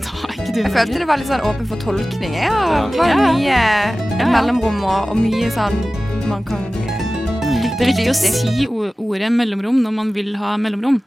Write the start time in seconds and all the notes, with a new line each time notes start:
Already playing: D2
0.12 E2 E3 B3 D#4 G#4
0.38 F#2 E3 B3 D#4 G#4 E5
0.54 D#5
0.64 E2 E3 B3 D#4 G#4
0.80 B3 D#4 G#4
0.91 D#2 E3 B3 D#4 G#4
1.16 C#2 C#3 E3 B3 C#4 G#4 D5
1.32 C#5
1.43 A1 C#3 E3 B3 C#4 G#4
1.69 G#1 C#3 E3 B3 C#4 G#4
1.85 B3 C#4 G#4
1.96 B1 C#3 E3 B3 C#4 G#4 B4
2.12 A4
2.22 A1 C#3 E3 A3 C#4 F#4
2.48 C#2 C#3 E3 A3 C#4 F#4 B4
2.66 G#4
2.74 D#2 C#3 E3 A3 C#4 F#4 A4
2.91 A3 C#4 F#4 B4
3.02 E2 C#3 E3 A3 C#4 F#4 C#5
3.18 E5
3.28 B1 B2 F#3 A3 D#4 F#4 D#5
3.44 F#4, muted upright bass stroke
3.55 D#2 B2 F#3 A3 D#4 F#4 A4
3.71 C#5, muted upright bass stroke
3.81 G#2 B2 F#3 A3 D#4 F#4 D#5
3.97 A3 D#4 F#4 E5
4.08 F#2 B2 F#3 A3 D#4 F#4 G#5
4.25 E5
4.34 E2 E3 B3 D#4 G#4 D#5
4.45 E5
4.54 D#5
4.61 D#2 E3 B3 D#4 G#4 C#5
4.79 A4
4.87 C#2 E3 B3 D#4 G#4
5.04 B3 D#4 G#4
5.14 B1 E3 B3 D#4 G#4
5.30 C5, muted upright bass stroke
5.40 A1 C#3 E3 A3 C#4 G#4 C#5
5.58 E4
5.67 C#2 C#3 E3 A3 C#4 G#4
5.82 B4
5.94 G#1 C#3 E3 A3 C#4 G#4 C#5
6.09 A3 C#4 G#4
6.20 A1 C#3 E3 A3 C#4 G#4
6.46 B1 B2 E3 A3 E4 F#4
6.73 A1 B2 E3 A3 E4 F#4
6.88 G#5
6.99 C#2 B2 E3 A3 E4 F#4 A5
7.14 A3 E4 F#4 C#5
7.25 D#2 B2 E3 A3 E4 F#4 E5
7.42 A5
7.52 E2 E3 B3 D#4 G#4 G#5
7.64 A5
7.72 G#5
7.78 F#2 E3 B3 D#4 G#4 F#5
7.95 E5
8.05 G#2 E3 B3 D#4 G#4 D#5
8.21 B3 D#4 F#4 G#4
8.32 A#2 E3 B3 D#4 G#4 B4
8.47 D#5
8.57 A2 C#3 E3 A3 C#4 F#4 C#5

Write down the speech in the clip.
Da er ikke du Jeg med. følte det var litt sånn åpen for tolkning. Ja, Ja. det var Ja. mye Ja. mellomrom og, og mye sånn man kan eh, Mm. Det er viktig å si ordet mellomrom når man vil ha mellomrom.